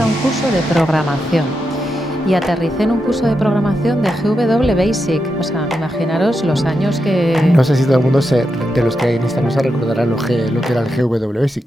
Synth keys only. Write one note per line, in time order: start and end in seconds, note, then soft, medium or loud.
0.00 3.20 D3 medium
0.00 3.21 A3 medium
0.00 2.40 C4 medium
0.00 0.15 C#4 medium
0.00 0.15 A4 medium
0.06 2.44 F4 medium
2.64 2.83 G4 medium
2.85 3.04 C4 soft
2.85 3.04 A4 medium
3.06 3.44 C5 medium
3.24 6.49 D3 medium
3.24 6.50 G3 medium
3.24 5.69 A#3 medium
3.28 5.69 F4 medium
5.93 6.13 F4 medium
5.93 6.12 D5 medium
6.14 6.33 D4 medium
6.14 6.33 A#4 medium
6.34 6.53 A#3 medium
6.34 6.73 G4 medium
6.53 6.60 C#3 medium
6.53 9.38 A#3 medium
6.53 9.39 C4 medium
6.57 9.39 D3 medium
6.57 8.57 A4 medium
8.60 8.79 C5 medium
8.81 9.01 F4 medium
8.81 9.00 D5 medium
9.02 9.21 A4 medium
9.02 9.21 F5 medium
9.23 9.43 F4 soft
9.23 9.61 D5 medium
9.40 11.01 D3 medium
9.40 11.01 A#3 medium
9.40 11.01 F4 medium
9.45 11.01 G4 medium